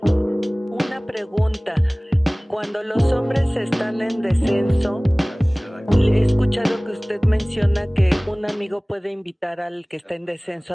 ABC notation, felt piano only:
X:1
M:4/4
L:1/8
Q:"Swing 16ths" 1/4=82
K:A#phr
V:1 name="Felt piano"
[G,DFAB]8 | [A,,A,CG^B]4 [=A,,=A,=C=G=B]4 | [G,DFAB]8 |]